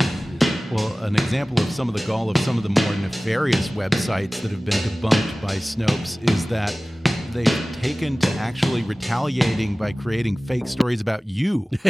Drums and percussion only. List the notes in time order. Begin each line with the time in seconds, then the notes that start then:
0.00 kick, closed hi-hat
0.41 snare, closed hi-hat
0.78 closed hi-hat
1.18 kick, closed hi-hat
1.57 kick, closed hi-hat
1.97 closed hi-hat
2.35 kick, closed hi-hat
2.76 snare, closed hi-hat
3.13 closed hi-hat
3.52 kick, closed hi-hat
3.92 kick, closed hi-hat
4.32 closed hi-hat
4.71 closed hi-hat
5.11 snare, closed hi-hat
5.48 closed hi-hat
5.88 kick, closed hi-hat
6.28 kick, closed hi-hat
6.67 closed hi-hat
7.06 kick, closed hi-hat
7.46 snare, closed hi-hat
7.83 closed hi-hat
8.23 kick, closed hi-hat
8.63 kick, closed hi-hat
9.02 closed hi-hat
9.41 kick, closed hi-hat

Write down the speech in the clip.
and, you know. Well, an example of some of the gall of some of the more nefarious websites that have been debunked by Snopes is that they've taken to actually retaliating by creating fake stories about you.